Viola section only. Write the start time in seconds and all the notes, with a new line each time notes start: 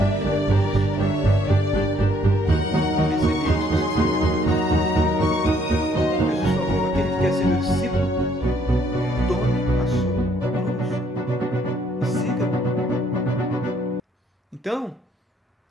0.00 D4 G4
0.25 D4 G4
0.50 D4 G4
0.75 D4 G4
1.00 D4 G4
1.24 D4 G4
1.49 D4 G4
1.74 D4 G4
1.98 D4 G4
2.23 D4 G4
2.48 D#4 F#4
2.73 D#4 F#4
2.97 D#4 F#4
3.22 D#4 F#4
3.47 D#4 F#4
3.72 D#4 F#4
3.96 D#4 F#4
4.21 D#4 F#4
4.47 D#4 F#4
4.71 D#4 F#4
4.96 D#4 F#4
5.21 D#4 F#4
5.45 D#4 F#4
5.70 D#4 F#4
5.95 D#4 F#4
6.19 D#4 F#4
6.44 C#4 F#4
6.69 C#4 F#4
6.93 C#4 F#4
7.18 C#4 F#4
7.43 C#4 F#4
7.68 C#4 F#4
7.93 C#4 F#4
8.18 C#4 F#4
8.43 B3 F#4
8.68 B3 F#4
8.92 B3 F#4
9.17 B3 F#4
9.42 B3 F#4
9.67 B3 F#4
9.91 B3 F#4
10.17 B3 F#4
10.42 F#3 D4
10.54 F#3 D4
10.66 F#3 D4
10.79 F#3 D4
10.91 F#3 D4
11.16 F#3 D4
11.28 F#3 D4
11.40 F#3 D4
11.52 F#3 D4
11.64 F#3 D4
12.02 F#3 D4
12.14 F#3 D4
12.27 F#3 D4
12.40 F#3 D4
12.52 F#3 D4
12.64 F#3 D4
12.77 F#3 D4
12.90 F#3 D4
13.14 F#3 D4
13.26 F#3 D4
13.38 F#3 D4
13.51 F#3 D4
13.63 F#3 D4